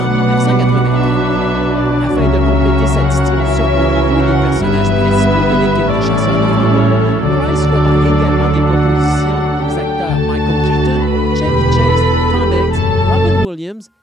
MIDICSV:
0, 0, Header, 1, 10, 480
1, 0, Start_track
1, 0, Tempo, 855920
1, 1230, Time_signature, 6, 3, 24, 8
1, 1230, Tempo, 811908
1, 2190, Tempo, 835655
1, 3630, Tempo, 936037
1, 6030, Tempo, 872093
1, 7376, End_track
2, 0, Start_track
2, 0, Title_t, "Flute"
2, 0, Program_c, 0, 73
2, 0, Note_on_c, 0, 86, 44
2, 1214, Note_on_c, 0, 85, 44
2, 1223, Note_off_c, 0, 86, 0
2, 2651, Note_off_c, 0, 85, 0
2, 2655, Note_on_c, 0, 83, 48
2, 3367, Note_on_c, 0, 85, 53
2, 3375, Note_off_c, 0, 83, 0
2, 3938, Note_off_c, 0, 85, 0
2, 4080, Note_on_c, 0, 86, 46
2, 5346, Note_off_c, 0, 86, 0
2, 7376, End_track
3, 0, Start_track
3, 0, Title_t, "Violin section"
3, 0, Program_c, 1, 48
3, 0, Note_on_c, 1, 78, 71
3, 519, Note_off_c, 1, 78, 0
3, 522, Note_on_c, 1, 76, 63
3, 995, Note_off_c, 1, 76, 0
3, 1000, Note_on_c, 1, 74, 53
3, 1231, Note_on_c, 1, 76, 64
3, 1235, Note_off_c, 1, 74, 0
3, 1707, Note_off_c, 1, 76, 0
3, 1719, Note_on_c, 1, 78, 67
3, 1952, Note_off_c, 1, 78, 0
3, 1953, Note_on_c, 1, 76, 71
3, 2428, Note_off_c, 1, 76, 0
3, 2429, Note_on_c, 1, 78, 70
3, 2665, Note_off_c, 1, 78, 0
3, 2665, Note_on_c, 1, 76, 76
3, 3366, Note_off_c, 1, 76, 0
3, 3374, Note_on_c, 1, 74, 71
3, 3856, Note_on_c, 1, 73, 58
3, 3859, Note_off_c, 1, 74, 0
3, 4100, Note_off_c, 1, 73, 0
3, 4107, Note_on_c, 1, 74, 62
3, 4819, Note_off_c, 1, 74, 0
3, 4838, Note_on_c, 1, 78, 61
3, 5300, Note_off_c, 1, 78, 0
3, 5317, Note_on_c, 1, 79, 57
3, 5559, Note_off_c, 1, 79, 0
3, 5560, Note_on_c, 1, 81, 68
3, 6024, Note_on_c, 1, 83, 80
3, 6028, Note_off_c, 1, 81, 0
3, 6983, Note_on_c, 1, 81, 69
3, 6987, Note_off_c, 1, 83, 0
3, 7376, Note_off_c, 1, 81, 0
3, 7376, End_track
4, 0, Start_track
4, 0, Title_t, "Oboe"
4, 0, Program_c, 2, 68
4, 0, Note_on_c, 2, 71, 44
4, 1211, Note_off_c, 2, 71, 0
4, 1243, Note_on_c, 2, 70, 47
4, 2648, Note_off_c, 2, 70, 0
4, 2661, Note_on_c, 2, 71, 54
4, 3378, Note_on_c, 2, 69, 52
4, 3387, Note_off_c, 2, 71, 0
4, 5378, Note_off_c, 2, 69, 0
4, 7376, End_track
5, 0, Start_track
5, 0, Title_t, "Clarinet"
5, 0, Program_c, 3, 71
5, 0, Note_on_c, 3, 66, 39
5, 2659, Note_on_c, 3, 67, 47
5, 2668, Note_off_c, 3, 66, 0
5, 3942, Note_off_c, 3, 67, 0
5, 4099, Note_on_c, 3, 66, 42
5, 5356, Note_off_c, 3, 66, 0
5, 7376, End_track
6, 0, Start_track
6, 0, Title_t, "Violin section"
6, 0, Program_c, 4, 48
6, 0, Note_on_c, 4, 62, 37
6, 0, Note_on_c, 4, 66, 38
6, 491, Note_off_c, 4, 62, 0
6, 516, Note_on_c, 4, 59, 40
6, 1212, Note_off_c, 4, 66, 0
6, 1233, Note_off_c, 4, 59, 0
6, 1233, Note_on_c, 4, 58, 38
6, 1233, Note_on_c, 4, 66, 37
6, 1937, Note_off_c, 4, 66, 0
6, 1938, Note_off_c, 4, 58, 0
6, 1956, Note_on_c, 4, 64, 44
6, 1958, Note_on_c, 4, 61, 40
6, 2663, Note_off_c, 4, 64, 0
6, 2667, Note_off_c, 4, 61, 0
6, 2668, Note_on_c, 4, 71, 45
6, 2670, Note_on_c, 4, 64, 44
6, 3359, Note_off_c, 4, 71, 0
6, 3360, Note_off_c, 4, 64, 0
6, 3384, Note_on_c, 4, 69, 51
6, 3387, Note_on_c, 4, 64, 53
6, 4092, Note_off_c, 4, 64, 0
6, 4103, Note_off_c, 4, 69, 0
6, 4107, Note_on_c, 4, 66, 41
6, 4109, Note_on_c, 4, 69, 42
6, 4819, Note_off_c, 4, 66, 0
6, 4820, Note_off_c, 4, 69, 0
6, 4834, Note_on_c, 4, 66, 43
6, 5297, Note_off_c, 4, 66, 0
6, 5306, Note_on_c, 4, 67, 42
6, 5554, Note_off_c, 4, 67, 0
6, 5559, Note_on_c, 4, 69, 51
6, 6019, Note_off_c, 4, 69, 0
6, 6029, Note_on_c, 4, 71, 62
6, 6973, Note_on_c, 4, 69, 54
6, 6989, Note_off_c, 4, 71, 0
6, 7376, Note_off_c, 4, 69, 0
6, 7376, End_track
7, 0, Start_track
7, 0, Title_t, "Harp"
7, 0, Program_c, 5, 46
7, 0, Note_on_c, 5, 47, 42
7, 0, Note_on_c, 5, 59, 30
7, 0, Note_on_c, 5, 66, 29
7, 21, Note_on_c, 5, 54, 31
7, 143, Note_on_c, 5, 62, 33
7, 262, Note_on_c, 5, 71, 35
7, 369, Note_off_c, 5, 66, 0
7, 376, Note_on_c, 5, 66, 34
7, 498, Note_on_c, 5, 74, 39
7, 615, Note_off_c, 5, 66, 0
7, 622, Note_on_c, 5, 66, 34
7, 734, Note_off_c, 5, 74, 0
7, 741, Note_on_c, 5, 74, 35
7, 855, Note_off_c, 5, 66, 0
7, 861, Note_on_c, 5, 66, 34
7, 972, Note_off_c, 5, 62, 0
7, 979, Note_on_c, 5, 62, 35
7, 1096, Note_off_c, 5, 54, 0
7, 1102, Note_on_c, 5, 54, 33
7, 1221, Note_on_c, 5, 49, 44
7, 1245, Note_off_c, 5, 62, 0
7, 1245, Note_off_c, 5, 71, 0
7, 1246, Note_off_c, 5, 74, 0
7, 1247, Note_off_c, 5, 47, 0
7, 1248, Note_off_c, 5, 59, 0
7, 1338, Note_off_c, 5, 54, 0
7, 1346, Note_on_c, 5, 54, 33
7, 1466, Note_on_c, 5, 61, 32
7, 1587, Note_on_c, 5, 70, 32
7, 1698, Note_off_c, 5, 66, 0
7, 1705, Note_on_c, 5, 66, 36
7, 1824, Note_on_c, 5, 73, 35
7, 1942, Note_on_c, 5, 82, 46
7, 2054, Note_off_c, 5, 73, 0
7, 2061, Note_on_c, 5, 73, 39
7, 2174, Note_off_c, 5, 82, 0
7, 2181, Note_on_c, 5, 82, 41
7, 2301, Note_off_c, 5, 73, 0
7, 2308, Note_on_c, 5, 73, 40
7, 2412, Note_off_c, 5, 70, 0
7, 2419, Note_on_c, 5, 70, 38
7, 2533, Note_off_c, 5, 61, 0
7, 2540, Note_on_c, 5, 61, 41
7, 2656, Note_on_c, 5, 43, 55
7, 2678, Note_off_c, 5, 49, 0
7, 2678, Note_off_c, 5, 54, 0
7, 2678, Note_off_c, 5, 66, 0
7, 2679, Note_off_c, 5, 70, 0
7, 2679, Note_off_c, 5, 82, 0
7, 2681, Note_off_c, 5, 61, 0
7, 2683, Note_off_c, 5, 73, 0
7, 2781, Note_on_c, 5, 52, 37
7, 2902, Note_on_c, 5, 55, 38
7, 3139, Note_on_c, 5, 71, 45
7, 3257, Note_on_c, 5, 67, 44
7, 3376, Note_on_c, 5, 45, 54
7, 3396, Note_off_c, 5, 43, 0
7, 3398, Note_off_c, 5, 52, 0
7, 3399, Note_off_c, 5, 71, 0
7, 3497, Note_on_c, 5, 52, 40
7, 3617, Note_off_c, 5, 55, 0
7, 3624, Note_on_c, 5, 55, 40
7, 3745, Note_on_c, 5, 61, 39
7, 3856, Note_on_c, 5, 69, 41
7, 3962, Note_off_c, 5, 67, 0
7, 3968, Note_on_c, 5, 67, 39
7, 4094, Note_on_c, 5, 50, 47
7, 4116, Note_off_c, 5, 67, 0
7, 4120, Note_off_c, 5, 52, 0
7, 4120, Note_off_c, 5, 55, 0
7, 4121, Note_off_c, 5, 45, 0
7, 4123, Note_off_c, 5, 61, 0
7, 4221, Note_on_c, 5, 54, 30
7, 4340, Note_on_c, 5, 62, 31
7, 4462, Note_off_c, 5, 69, 0
7, 4468, Note_on_c, 5, 69, 31
7, 4590, Note_on_c, 5, 66, 34
7, 4708, Note_on_c, 5, 74, 31
7, 4825, Note_on_c, 5, 81, 38
7, 4942, Note_off_c, 5, 74, 0
7, 4948, Note_on_c, 5, 74, 32
7, 5062, Note_off_c, 5, 81, 0
7, 5068, Note_on_c, 5, 81, 35
7, 5185, Note_off_c, 5, 74, 0
7, 5192, Note_on_c, 5, 74, 33
7, 5308, Note_off_c, 5, 69, 0
7, 5314, Note_on_c, 5, 69, 30
7, 5431, Note_off_c, 5, 62, 0
7, 5437, Note_on_c, 5, 62, 29
7, 5551, Note_off_c, 5, 50, 0
7, 5557, Note_on_c, 5, 50, 49
7, 5785, Note_off_c, 5, 62, 0
7, 5791, Note_on_c, 5, 62, 33
7, 6021, Note_off_c, 5, 62, 0
7, 6024, Note_off_c, 5, 69, 0
7, 6027, Note_on_c, 5, 62, 32
7, 6030, Note_on_c, 5, 69, 32
7, 6234, Note_off_c, 5, 54, 0
7, 6269, Note_on_c, 5, 40, 48
7, 6292, Note_off_c, 5, 50, 0
7, 6292, Note_off_c, 5, 74, 0
7, 6293, Note_off_c, 5, 62, 0
7, 6293, Note_off_c, 5, 66, 0
7, 6511, Note_on_c, 5, 55, 38
7, 6751, Note_off_c, 5, 69, 0
7, 6755, Note_on_c, 5, 61, 32
7, 6759, Note_on_c, 5, 69, 35
7, 6986, Note_on_c, 5, 42, 51
7, 7005, Note_off_c, 5, 55, 0
7, 7006, Note_off_c, 5, 40, 0
7, 7010, Note_off_c, 5, 61, 0
7, 7144, Note_off_c, 5, 81, 0
7, 7228, Note_on_c, 5, 54, 33
7, 7376, Note_off_c, 5, 42, 0
7, 7376, Note_off_c, 5, 54, 0
7, 7376, Note_off_c, 5, 69, 0
7, 7376, End_track
8, 0, Start_track
8, 0, Title_t, "Viola section"
8, 0, Program_c, 6, 48
8, 0, Note_on_c, 6, 59, 36
8, 36, Note_on_c, 6, 57, 42
8, 274, Note_off_c, 6, 57, 0
8, 278, Note_on_c, 6, 55, 43
8, 492, Note_off_c, 6, 59, 0
8, 511, Note_on_c, 6, 62, 43
8, 512, Note_on_c, 6, 54, 46
8, 514, Note_off_c, 6, 55, 0
8, 1230, Note_off_c, 6, 62, 0
8, 1239, Note_on_c, 6, 61, 41
8, 1928, Note_off_c, 6, 54, 0
8, 1955, Note_off_c, 6, 61, 0
8, 1961, Note_on_c, 6, 52, 43
8, 1961, Note_on_c, 6, 61, 46
8, 2655, Note_off_c, 6, 61, 0
8, 2665, Note_on_c, 6, 55, 52
8, 2666, Note_on_c, 6, 59, 47
8, 2669, Note_off_c, 6, 52, 0
8, 3358, Note_off_c, 6, 55, 0
8, 3358, Note_off_c, 6, 59, 0
8, 3385, Note_on_c, 6, 55, 59
8, 3386, Note_on_c, 6, 61, 52
8, 4091, Note_off_c, 6, 55, 0
8, 4106, Note_off_c, 6, 61, 0
8, 4108, Note_on_c, 6, 62, 48
8, 4109, Note_on_c, 6, 54, 46
8, 5429, Note_off_c, 6, 62, 0
8, 5430, Note_off_c, 6, 54, 0
8, 5560, Note_on_c, 6, 66, 45
8, 6252, Note_off_c, 6, 66, 0
8, 6269, Note_on_c, 6, 67, 44
8, 6508, Note_off_c, 6, 67, 0
8, 6517, Note_on_c, 6, 69, 46
8, 6754, Note_off_c, 6, 69, 0
8, 6757, Note_on_c, 6, 67, 44
8, 6991, Note_off_c, 6, 67, 0
8, 6993, Note_on_c, 6, 69, 54
8, 7376, Note_off_c, 6, 69, 0
8, 7376, End_track
9, 0, Start_track
9, 0, Title_t, "Cello section"
9, 0, Program_c, 7, 48
9, 0, Note_on_c, 7, 47, 43
9, 1205, Note_off_c, 7, 47, 0
9, 1228, Note_on_c, 7, 49, 48
9, 2640, Note_off_c, 7, 49, 0
9, 2664, Note_on_c, 7, 43, 53
9, 3358, Note_off_c, 7, 43, 0
9, 3383, Note_on_c, 7, 45, 60
9, 4103, Note_on_c, 7, 50, 49
9, 4104, Note_off_c, 7, 45, 0
9, 5447, Note_off_c, 7, 50, 0
9, 5557, Note_on_c, 7, 38, 51
9, 6150, Note_off_c, 7, 38, 0
9, 6271, Note_on_c, 7, 40, 50
9, 6869, Note_off_c, 7, 40, 0
9, 6979, Note_on_c, 7, 42, 51
9, 7376, Note_off_c, 7, 42, 0
9, 7376, End_track
10, 0, Start_track
10, 0, Title_t, "Double bass section"
10, 0, Program_c, 8, 48
10, 0, Note_on_c, 8, 35, 52
10, 1204, Note_off_c, 8, 35, 0
10, 1232, Note_on_c, 8, 37, 48
10, 2642, Note_off_c, 8, 37, 0
10, 2660, Note_on_c, 8, 31, 60
10, 3355, Note_off_c, 8, 31, 0
10, 3372, Note_on_c, 8, 33, 52
10, 4099, Note_off_c, 8, 33, 0
10, 4101, Note_on_c, 8, 38, 56
10, 5446, Note_off_c, 8, 38, 0
10, 5552, Note_on_c, 8, 38, 60
10, 6147, Note_off_c, 8, 38, 0
10, 6268, Note_on_c, 8, 28, 51
10, 6867, Note_off_c, 8, 28, 0
10, 6981, Note_on_c, 8, 30, 63
10, 7376, Note_off_c, 8, 30, 0
10, 7376, End_track
0, 0, End_of_file